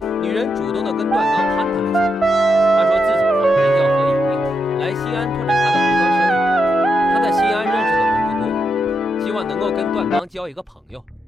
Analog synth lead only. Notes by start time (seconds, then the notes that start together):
1.11 A5
1.94 F5
2.21 E5
3.30 D5
3.44 C#5
5.48 G#5
6.29 F#5
6.56 E5
6.83 G#5
7.38 G5
7.66 A5
10.12 F5